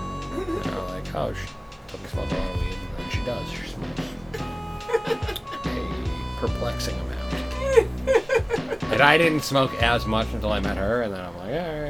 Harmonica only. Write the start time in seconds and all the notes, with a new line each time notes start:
Already playing: C#5
0.48 C#5
2.14 B4
2.97 B4
4.38 G#4
4.78 G#4
5.46 C#5
6.06 B4
6.48 D5
7.15 D5
8.81 C#5
9.64 C#5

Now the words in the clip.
and I'm like, oh, she doesn't smoke a lot of weed, and then she does. She smokes a perplexing amount. and I didn't smoke as much until I met her, and then I'm like, yeah,